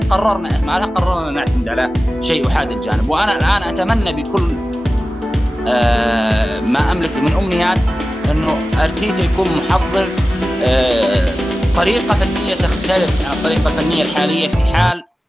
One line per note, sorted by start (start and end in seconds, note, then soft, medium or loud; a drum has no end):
0.00 0.96 C4 medium
0.00 4.81 E4 medium
0.00 0.96 A4 medium
0.00 2.64 E5 medium
0.00 kick loud
0.00 snare medium
0.00 riser medium
0.13 0.49 A3 medium
0.13 0.49 C4 medium
0.13 0.49 E4 medium
0.13 0.49 A4 medium
0.50 kick loud
0.50 snare medium
0.62 0.89 A3 medium
0.62 0.89 C4 medium
0.62 0.89 E4 medium
0.62 0.89 A4 loud
0.98 1.25 B3 medium
0.98 4.82 B3 medium
0.98 1.25 E4 medium
0.98 2.66 F#4 medium
0.98 1.25 F#4 medium
0.98 1.25 B4 loud
0.98 kick loud
0.98 snare medium
1.34 1.61 B3 medium
1.34 1.61 E4 medium
1.34 1.61 F#4 medium
1.34 1.61 B4 medium
1.47 kick loud
1.47 snare medium
1.71 1.97 B3 medium
1.71 1.98 E4 medium
1.71 1.98 F#4 medium
1.71 1.98 A4 loud
1.95 kick loud
1.95 snare medium
2.07 2.43 B3 medium
2.07 2.43 E4 medium
2.07 2.43 F#4 medium
2.07 2.43 B4 loud
2.44 kick loud
2.44 snare medium
2.56 2.67 B3 medium
2.56 2.67 E4 medium
2.56 2.68 F#4 medium
2.56 2.67 B4 loud
2.68 3.16 B3 medium
2.68 3.16 E4 medium
2.68 4.83 G4 medium
2.68 3.16 G4 medium
2.68 3.16 B4 medium
2.68 4.83 E5 medium
2.92 kick loud
2.92 snare medium
3.04 closed hi-hat medium
3.28 3.55 B3 medium
3.28 3.55 E4 medium
3.28 3.55 G4 medium
3.28 3.55 B4 medium
3.28 closed hi-hat medium
3.40 kick loud
3.40 snare medium
3.52 closed hi-hat medium
3.65 3.91 B3 medium
3.65 3.91 E4 medium
3.65 3.91 G4 medium
3.65 3.91 D5 loud
3.77 closed hi-hat medium
3.89 kick loud
3.89 snare medium
4.01 4.36 B3 medium
4.01 4.36 E4 medium
4.01 4.36 G4 medium
4.01 4.36 A4 loud
4.01 closed hi-hat soft
4.25 closed hi-hat medium
4.37 kick loud
4.37 snare medium
4.49 4.76 B3 medium
4.49 4.76 E4 medium
4.49 4.76 G4 medium
4.49 4.76 B4 loud
4.49 closed hi-hat soft
4.73 closed hi-hat medium
4.85 5.12 A3 medium
4.85 5.12 D4 medium
4.85 6.77 D4 medium
4.85 6.77 F#4 medium
4.85 5.12 F#4 medium
4.85 8.69 A4 medium
4.85 5.12 A4 loud
4.85 6.77 F#5 medium
4.85 kick loud
4.85 snare medium
4.98 closed hi-hat medium
5.22 5.48 A3 medium
5.22 5.48 D4 medium
5.22 5.48 F#4 medium
5.22 5.49 A4 medium
5.22 closed hi-hat medium
5.34 kick loud
5.34 snare medium
5.46 closed hi-hat medium
5.58 5.84 A3 medium
5.58 5.85 D4 medium
5.58 5.85 F#4 medium
5.58 5.85 A4 medium
5.70 closed hi-hat medium
5.82 kick loud
5.82 snare medium
5.94 6.30 A3 medium
5.94 6.30 D4 medium
5.94 6.30 F#4 medium
5.94 6.30 A4 loud
5.94 closed hi-hat soft
6.19 closed hi-hat medium
6.31 kick loud
6.31 snare medium
6.43 6.69 A3 medium
6.43 6.69 D4 medium
6.43 6.69 F#4 medium
6.43 6.69 A4 loud
6.43 closed hi-hat medium
6.67 closed hi-hat medium
6.79 7.05 A3 medium
6.79 6.97 C4 medium
6.79 8.71 C4 medium
6.79 7.06 C4 medium
6.79 8.71 E4 medium
6.79 7.06 E4 medium
6.79 6.91 E4 medium
6.79 7.06 A4 loud
6.79 6.90 A4 medium
6.79 12.56 E5 medium
6.79 kick loud
6.79 snare medium
6.91 muted clean electric guitar stroke soft
6.91 closed hi-hat medium
7.03 muted clean electric guitar stroke soft
7.03 snare medium
7.15 7.42 A3 medium
7.15 7.42 C4 medium
7.15 7.26 C4 medium
7.15 7.42 E4 medium
7.15 7.27 E4 medium
7.15 7.27 A4 medium
7.15 7.42 A4 medium
7.15 closed hi-hat medium
7.27 kick loud
7.27 snare medium
7.27 clap medium
7.39 muted clean electric guitar stroke medium
7.39 closed hi-hat medium
7.51 7.78 A3 medium
7.51 7.78 C4 medium
7.51 7.78 E4 medium
7.51 7.78 A4 loud
7.51 snare medium
7.63 muted clean electric guitar stroke soft
7.63 closed hi-hat medium
7.75 muted clean electric guitar stroke soft
7.75 kick loud
7.75 snare medium
7.87 8.23 A3 medium
7.87 8.23 C4 medium
7.87 7.98 C4 medium
7.87 8.23 E4 medium
7.87 7.99 E4 medium
7.87 8.23 F#4 loud
7.87 8.00 A4 medium
7.87 closed hi-hat soft
7.99 8.14 C4 medium
7.99 8.12 E4 medium
7.99 8.11 A4 medium
7.99 snare medium
8.12 muted clean electric guitar stroke medium
8.12 closed hi-hat medium
8.24 kick loud
8.24 snare medium
8.24 clap medium
8.36 8.63 A3 medium
8.36 8.63 C4 medium
8.36 8.63 E4 medium
8.36 8.63 A4 loud
8.36 muted clean electric guitar stroke soft
8.36 closed hi-hat soft
8.48 8.66 C4 loud
8.48 8.60 E4 medium
8.48 8.59 A4 loud
8.48 snare medium
8.60 muted clean electric guitar stroke medium
8.60 closed hi-hat medium
8.72 8.99 F#3 loud
8.72 12.56 B3 medium
8.72 8.99 B3 medium
8.72 8.91 E4 medium
8.72 12.56 E4 medium
8.72 8.99 E4 medium
8.72 10.40 F#4 medium
8.72 8.99 F#4 loud
8.72 8.85 F#4 medium
8.72 8.83 B4 loud
8.72 kick loud
8.72 snare medium
8.85 muted clean electric guitar stroke soft
8.85 closed hi-hat medium
8.97 muted clean electric guitar stroke soft
8.97 snare medium
9.08 9.35 F#3 medium
9.08 9.35 B3 medium
9.08 9.35 E4 medium
9.08 9.20 E4 medium
9.08 9.36 F#4 loud
9.08 9.20 F#4 medium
9.08 9.21 B4 medium
9.08 closed hi-hat medium
9.21 kick loud
9.21 snare medium
9.21 clap medium
9.33 muted clean electric guitar stroke medium
9.33 closed hi-hat medium
9.45 9.72 F#3 medium
9.45 9.72 B3 medium
9.45 9.72 E4 medium
9.45 9.72 F#4 loud
9.45 snare loud
9.57 muted clean electric guitar stroke soft
9.57 closed hi-hat medium
9.69 muted clean electric guitar stroke soft
9.69 kick loud
9.69 snare loud
9.81 10.17 F#3 loud
9.81 10.17 B3 medium
9.81 10.17 E4 medium
9.81 9.92 E4 medium
9.81 10.17 F#4 loud
9.81 9.93 F#4 medium
9.81 9.94 B4 medium
9.81 closed hi-hat soft
9.93 10.08 E4 medium
9.93 10.06 F#4 medium
9.93 10.04 B4 medium
9.93 snare medium
10.06 muted clean electric guitar stroke soft
10.06 closed hi-hat medium
10.18 kick loud
10.18 snare medium
10.18 clap medium
10.30 10.42 F#3 loud
10.30 10.41 B3 medium
10.30 10.41 E4 medium
10.30 10.42 F#4 loud
10.30 muted clean electric guitar stroke soft
10.30 closed hi-hat medium
10.42 10.90 G3 medium
10.42 10.90 B3 medium
10.42 10.60 E4 medium
10.42 10.90 E4 medium
10.42 10.90 G4 loud
10.42 12.58 G4 medium
10.42 10.54 G4 medium
10.42 10.53 B4 medium
10.42 snare loud
10.54 muted clean electric guitar stroke soft
10.54 closed hi-hat medium
10.66 10.84 E4 medium
10.66 10.78 G4 medium
10.66 10.77 B4 loud
10.66 kick loud
10.66 snare medium
10.78 muted clean electric guitar stroke medium
10.78 snare loud
10.78 closed hi-hat medium
10.90 muted clean electric guitar stroke soft
10.90 snare loud
10.90 open hi-hat medium
11.02 11.29 G3 medium
11.02 11.29 B3 medium
11.02 11.29 E4 medium
11.02 11.13 E4 medium
11.02 11.29 G4 loud
11.02 11.14 G4 medium
11.02 11.14 B4 medium
11.02 snare loud
11.02 closed hi-hat medium
11.14 muted clean electric guitar stroke soft
11.14 kick loud
11.14 snare loud
11.14 clap medium
11.26 muted clean electric guitar stroke medium
11.26 snare loud
11.26 closed hi-hat medium
11.39 11.65 G3 loud
11.39 11.65 B3 medium
11.39 11.65 E4 medium
11.39 11.65 G4 loud
11.39 snare loud
11.39 open hi-hat medium
11.51 muted clean electric guitar stroke soft
11.51 snare loud
11.51 closed hi-hat medium
11.63 muted clean electric guitar stroke medium
11.63 kick loud
11.63 snare loud
11.75 12.10 G3 loud
11.75 12.10 B3 medium
11.75 12.10 E4 medium
11.75 11.85 E4 medium
11.75 12.11 G4 loud
11.75 11.86 G4 medium
11.75 11.87 B4 medium
11.75 snare loud
11.75 closed hi-hat soft
11.87 12.01 E4 medium
11.87 11.99 G4 medium
11.87 11.98 B4 medium
11.87 snare loud
11.87 open hi-hat medium
11.99 muted clean electric guitar stroke medium
11.99 snare loud
11.99 closed hi-hat medium
12.11 kick loud
12.11 snare loud
12.11 clap medium
12.23 12.50 G3 medium
12.23 12.50 B3 medium
12.23 12.50 E4 medium
12.23 12.50 G4 loud
12.23 muted clean electric guitar stroke medium
12.23 snare loud
12.23 closed hi-hat medium
12.35 12.53 E4 medium
12.35 12.47 G4 loud
12.35 12.46 B4 medium
12.35 snare loud
12.35 open hi-hat medium
12.47 muted clean electric guitar stroke soft
12.47 snare loud
12.47 closed hi-hat medium
12.59 12.86 F#3 medium
12.59 12.78 A3 medium
12.59 12.86 A3 medium
12.59 13.56 A3 medium
12.59 12.86 D4 medium
12.59 13.55 D4 medium
12.59 12.72 D4 medium
12.59 14.51 F#4 medium
12.59 12.86 F#4 loud
12.59 12.70 F#4 medium
12.59 14.51 D5 medium
12.59 kick loud
12.59 snare loud
12.59 shaker medium
12.72 muted clean electric guitar stroke medium
12.72 snare loud
12.72 closed hi-hat medium
12.72 shaker medium
12.84 muted clean electric guitar stroke soft
12.84 snare loud
12.84 open hi-hat medium
12.84 shaker medium
12.96 13.22 F#3 medium
12.96 13.23 A3 medium
12.96 13.07 A3 medium
12.96 13.23 D4 medium
12.96 13.07 D4 medium
12.96 13.08 F#4 medium
12.96 13.23 F#4 loud
12.96 snare loud
12.96 closed hi-hat medium
12.96 shaker medium
13.08 kick loud
13.08 snare loud
13.08 clap medium
13.08 shaker medium
13.20 muted clean electric guitar stroke soft
13.20 snare loud
13.20 closed hi-hat medium
13.20 shaker medium
13.32 13.55 F#3 loud
13.32 13.57 A3 medium
13.32 13.55 D4 medium
13.32 13.56 F#4 loud
13.32 snare loud
13.32 open hi-hat medium
13.32 shaker medium
13.44 muted clean electric guitar stroke soft
13.44 snare loud
13.44 closed hi-hat medium
13.44 shaker medium
13.56 13.66 F#3 medium
13.56 13.66 B3 medium
13.56 14.52 B3 medium
13.56 14.52 D4 medium
13.56 13.66 D4 medium
13.56 13.66 F#4 loud
13.56 muted clean electric guitar stroke soft
13.56 kick loud
13.56 snare loud
13.56 shaker medium
13.68 14.04 F#3 loud
13.68 14.04 B3 medium
13.68 14.04 D4 medium
13.68 13.79 D4 medium
13.68 14.04 E4 loud
13.68 13.80 F#4 medium
13.68 13.80 B4 medium
13.68 snare loud
13.68 closed hi-hat soft
13.68 shaker soft
13.80 13.94 D4 medium
13.80 13.92 F#4 medium
13.80 13.91 B4 medium
13.80 snare loud
13.80 open hi-hat medium
13.80 shaker soft
13.92 muted clean electric guitar stroke soft
13.92 snare loud
13.92 closed hi-hat medium
13.92 shaker medium
14.05 snare loud
14.05 clap medium
14.05 shaker medium
14.17 14.43 F#3 loud
14.17 14.43 B3 medium
14.17 14.44 D4 medium
14.17 14.44 F#4 loud
14.17 muted clean electric guitar stroke soft
14.17 snare loud
14.17 closed hi-hat medium
14.17 shaker medium
14.29 14.47 D4 medium
14.29 14.41 F#4 medium
14.29 14.40 B4 loud
14.29 open hi-hat medium
14.29 shaker medium
14.41 muted clean electric guitar stroke soft
14.41 closed hi-hat medium
14.41 shaker medium
14.53 14.69 A1 loud
14.53 14.80 C4 medium
14.53 14.75 E4 medium
14.53 14.80 E4 medium
14.53 14.92 A4 medium
14.53 14.80 A4 medium
14.53 14.76 A4 medium
14.53 14.92 C5 medium
14.53 14.80 C5 medium
14.53 14.76 C5 loud
14.53 14.92 E5 medium
14.53 14.80 E5 loud
14.53 14.92 C6 medium
14.53 kick loud
14.53 crash loud
14.53 impact medium
14.53 shaker medium
14.65 closed hi-hat medium
14.65 shaker medium
14.77 14.85 A2 loud
14.77 open hi-hat medium
14.77 shaker medium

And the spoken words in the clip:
قررنا إهمالها قررنا نعتمد على شيء أحاد الجانب. وأنا الآن أتمنى بكل آه، ما أملك من أمنيات إنه أرتيتا يكون محضر آه، طريقة فنية تختلف عن الطريقة الفنية الحالية في حال